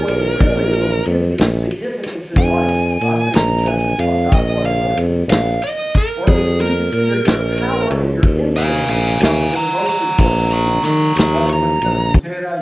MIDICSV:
0, 0, Header, 1, 4, 480
1, 0, Start_track
1, 0, Key_signature, -5, "minor"
1, 0, Tempo, 652174
1, 293, Time_signature, 12, 3, 24, 8
1, 8978, End_track
2, 0, Start_track
2, 0, Title_t, "Lead electric guitar"
2, 0, Program_c, 0, 29
2, 0, Note_on_c, 0, 70, 86
2, 763, Note_off_c, 0, 70, 0
2, 1751, Note_on_c, 0, 80, 117
2, 2443, Note_off_c, 0, 80, 0
2, 2469, Note_on_c, 0, 82, 107
2, 2696, Note_off_c, 0, 82, 0
2, 2706, Note_on_c, 0, 80, 86
2, 2935, Note_off_c, 0, 80, 0
2, 2943, Note_on_c, 0, 77, 89
2, 3173, Note_off_c, 0, 77, 0
2, 3189, Note_on_c, 0, 75, 92
2, 3417, Note_off_c, 0, 75, 0
2, 3424, Note_on_c, 0, 77, 105
2, 3654, Note_off_c, 0, 77, 0
2, 3901, Note_on_c, 0, 77, 102
2, 4132, Note_off_c, 0, 77, 0
2, 4149, Note_on_c, 0, 75, 80
2, 4377, Note_off_c, 0, 75, 0
2, 4397, Note_on_c, 0, 70, 106
2, 4631, Note_off_c, 0, 70, 0
2, 4631, Note_on_c, 0, 68, 86
2, 4857, Note_off_c, 0, 68, 0
2, 4865, Note_on_c, 0, 70, 100
2, 5793, Note_off_c, 0, 70, 0
2, 6304, Note_on_c, 0, 77, 91
2, 6312, Note_on_c, 0, 80, 92
2, 6538, Note_off_c, 0, 80, 0
2, 6539, Note_off_c, 0, 77, 0
2, 6548, Note_on_c, 0, 77, 82
2, 6555, Note_on_c, 0, 80, 92
2, 6766, Note_off_c, 0, 77, 0
2, 6779, Note_off_c, 0, 80, 0
2, 6796, Note_on_c, 0, 77, 80
2, 6802, Note_on_c, 0, 80, 95
2, 7010, Note_off_c, 0, 77, 0
2, 7023, Note_off_c, 0, 80, 0
2, 7033, Note_on_c, 0, 78, 70
2, 7038, Note_on_c, 0, 82, 76
2, 7249, Note_off_c, 0, 78, 0
2, 7260, Note_off_c, 0, 82, 0
2, 7277, Note_on_c, 0, 78, 74
2, 7281, Note_on_c, 0, 82, 86
2, 7490, Note_off_c, 0, 78, 0
2, 7502, Note_off_c, 0, 82, 0
2, 7506, Note_on_c, 0, 78, 75
2, 7512, Note_on_c, 0, 82, 91
2, 7725, Note_off_c, 0, 78, 0
2, 7737, Note_off_c, 0, 82, 0
2, 7747, Note_on_c, 0, 82, 78
2, 7750, Note_on_c, 0, 85, 77
2, 7966, Note_off_c, 0, 82, 0
2, 7975, Note_off_c, 0, 85, 0
2, 7986, Note_on_c, 0, 82, 78
2, 7990, Note_on_c, 0, 85, 89
2, 8205, Note_off_c, 0, 82, 0
2, 8216, Note_off_c, 0, 85, 0
2, 8234, Note_on_c, 0, 82, 82
2, 8237, Note_on_c, 0, 85, 94
2, 8449, Note_off_c, 0, 82, 0
2, 8459, Note_off_c, 0, 85, 0
2, 8485, Note_on_c, 0, 82, 101
2, 8935, Note_off_c, 0, 82, 0
2, 8978, End_track
3, 0, Start_track
3, 0, Title_t, "Tuba"
3, 0, Program_c, 1, 58
3, 55, Note_on_c, 1, 35, 90
3, 275, Note_off_c, 1, 35, 0
3, 296, Note_on_c, 1, 34, 93
3, 746, Note_off_c, 1, 34, 0
3, 783, Note_on_c, 1, 41, 94
3, 1000, Note_off_c, 1, 41, 0
3, 1023, Note_on_c, 1, 34, 114
3, 1240, Note_off_c, 1, 34, 0
3, 1734, Note_on_c, 1, 41, 103
3, 2186, Note_off_c, 1, 41, 0
3, 2214, Note_on_c, 1, 46, 81
3, 2436, Note_off_c, 1, 46, 0
3, 2456, Note_on_c, 1, 34, 95
3, 2907, Note_off_c, 1, 34, 0
3, 2931, Note_on_c, 1, 41, 87
3, 3155, Note_off_c, 1, 41, 0
3, 3179, Note_on_c, 1, 34, 94
3, 3629, Note_off_c, 1, 34, 0
3, 3652, Note_on_c, 1, 41, 88
3, 3876, Note_off_c, 1, 41, 0
3, 3886, Note_on_c, 1, 34, 106
3, 4113, Note_off_c, 1, 34, 0
3, 4618, Note_on_c, 1, 41, 104
3, 5069, Note_off_c, 1, 41, 0
3, 5093, Note_on_c, 1, 46, 85
3, 5316, Note_off_c, 1, 46, 0
3, 5337, Note_on_c, 1, 34, 94
3, 5788, Note_off_c, 1, 34, 0
3, 5817, Note_on_c, 1, 37, 85
3, 6038, Note_off_c, 1, 37, 0
3, 6056, Note_on_c, 1, 39, 82
3, 6507, Note_off_c, 1, 39, 0
3, 6529, Note_on_c, 1, 34, 87
3, 6754, Note_off_c, 1, 34, 0
3, 6771, Note_on_c, 1, 39, 107
3, 6994, Note_off_c, 1, 39, 0
3, 7499, Note_on_c, 1, 34, 104
3, 7948, Note_off_c, 1, 34, 0
3, 7971, Note_on_c, 1, 51, 92
3, 8194, Note_off_c, 1, 51, 0
3, 8212, Note_on_c, 1, 39, 95
3, 8664, Note_off_c, 1, 39, 0
3, 8693, Note_on_c, 1, 34, 82
3, 8915, Note_off_c, 1, 34, 0
3, 8939, Note_on_c, 1, 39, 82
3, 8978, Note_off_c, 1, 39, 0
3, 8978, End_track
4, 0, Start_track
4, 0, Title_t, "Drums"
4, 58, Note_on_c, 9, 51, 71
4, 132, Note_off_c, 9, 51, 0
4, 297, Note_on_c, 9, 51, 92
4, 298, Note_on_c, 9, 36, 115
4, 371, Note_off_c, 9, 51, 0
4, 372, Note_off_c, 9, 36, 0
4, 538, Note_on_c, 9, 51, 62
4, 612, Note_off_c, 9, 51, 0
4, 776, Note_on_c, 9, 51, 60
4, 849, Note_off_c, 9, 51, 0
4, 1017, Note_on_c, 9, 51, 73
4, 1037, Note_on_c, 9, 38, 120
4, 1091, Note_off_c, 9, 51, 0
4, 1110, Note_off_c, 9, 38, 0
4, 1258, Note_on_c, 9, 51, 64
4, 1331, Note_off_c, 9, 51, 0
4, 1497, Note_on_c, 9, 51, 66
4, 1517, Note_on_c, 9, 38, 37
4, 1570, Note_off_c, 9, 51, 0
4, 1590, Note_off_c, 9, 38, 0
4, 1736, Note_on_c, 9, 51, 86
4, 1738, Note_on_c, 9, 36, 114
4, 1809, Note_off_c, 9, 51, 0
4, 1812, Note_off_c, 9, 36, 0
4, 1977, Note_on_c, 9, 51, 61
4, 2050, Note_off_c, 9, 51, 0
4, 2216, Note_on_c, 9, 51, 56
4, 2290, Note_off_c, 9, 51, 0
4, 2454, Note_on_c, 9, 51, 82
4, 2474, Note_on_c, 9, 38, 125
4, 2528, Note_off_c, 9, 51, 0
4, 2548, Note_off_c, 9, 38, 0
4, 2694, Note_on_c, 9, 51, 64
4, 2767, Note_off_c, 9, 51, 0
4, 2936, Note_on_c, 9, 51, 73
4, 3009, Note_off_c, 9, 51, 0
4, 3180, Note_on_c, 9, 36, 119
4, 3180, Note_on_c, 9, 51, 93
4, 3253, Note_off_c, 9, 36, 0
4, 3254, Note_off_c, 9, 51, 0
4, 3419, Note_on_c, 9, 51, 70
4, 3493, Note_off_c, 9, 51, 0
4, 3660, Note_on_c, 9, 51, 66
4, 3734, Note_off_c, 9, 51, 0
4, 3895, Note_on_c, 9, 51, 92
4, 3915, Note_on_c, 9, 38, 121
4, 3969, Note_off_c, 9, 51, 0
4, 3989, Note_off_c, 9, 38, 0
4, 4135, Note_on_c, 9, 51, 69
4, 4209, Note_off_c, 9, 51, 0
4, 4376, Note_on_c, 9, 51, 75
4, 4379, Note_on_c, 9, 36, 83
4, 4396, Note_on_c, 9, 38, 33
4, 4449, Note_off_c, 9, 51, 0
4, 4452, Note_off_c, 9, 36, 0
4, 4469, Note_off_c, 9, 38, 0
4, 4615, Note_on_c, 9, 51, 94
4, 4618, Note_on_c, 9, 36, 125
4, 4689, Note_off_c, 9, 51, 0
4, 4692, Note_off_c, 9, 36, 0
4, 4857, Note_on_c, 9, 51, 61
4, 4931, Note_off_c, 9, 51, 0
4, 5096, Note_on_c, 9, 51, 62
4, 5169, Note_off_c, 9, 51, 0
4, 5336, Note_on_c, 9, 51, 80
4, 5356, Note_on_c, 9, 38, 117
4, 5410, Note_off_c, 9, 51, 0
4, 5430, Note_off_c, 9, 38, 0
4, 5576, Note_on_c, 9, 51, 64
4, 5650, Note_off_c, 9, 51, 0
4, 5819, Note_on_c, 9, 51, 63
4, 5893, Note_off_c, 9, 51, 0
4, 6056, Note_on_c, 9, 51, 78
4, 6058, Note_on_c, 9, 36, 113
4, 6130, Note_off_c, 9, 51, 0
4, 6131, Note_off_c, 9, 36, 0
4, 6298, Note_on_c, 9, 51, 65
4, 6371, Note_off_c, 9, 51, 0
4, 6539, Note_on_c, 9, 51, 64
4, 6612, Note_off_c, 9, 51, 0
4, 6775, Note_on_c, 9, 51, 92
4, 6795, Note_on_c, 9, 38, 105
4, 6848, Note_off_c, 9, 51, 0
4, 6868, Note_off_c, 9, 38, 0
4, 7014, Note_on_c, 9, 51, 66
4, 7087, Note_off_c, 9, 51, 0
4, 7256, Note_on_c, 9, 51, 65
4, 7329, Note_off_c, 9, 51, 0
4, 7495, Note_on_c, 9, 51, 92
4, 7497, Note_on_c, 9, 36, 119
4, 7569, Note_off_c, 9, 51, 0
4, 7571, Note_off_c, 9, 36, 0
4, 7734, Note_on_c, 9, 51, 73
4, 7808, Note_off_c, 9, 51, 0
4, 7976, Note_on_c, 9, 51, 58
4, 7996, Note_on_c, 9, 38, 31
4, 8049, Note_off_c, 9, 51, 0
4, 8069, Note_off_c, 9, 38, 0
4, 8217, Note_on_c, 9, 51, 92
4, 8237, Note_on_c, 9, 38, 112
4, 8291, Note_off_c, 9, 51, 0
4, 8311, Note_off_c, 9, 38, 0
4, 8459, Note_on_c, 9, 51, 68
4, 8533, Note_off_c, 9, 51, 0
4, 8696, Note_on_c, 9, 51, 73
4, 8770, Note_off_c, 9, 51, 0
4, 8937, Note_on_c, 9, 51, 87
4, 8938, Note_on_c, 9, 36, 120
4, 8978, Note_off_c, 9, 36, 0
4, 8978, Note_off_c, 9, 51, 0
4, 8978, End_track
0, 0, End_of_file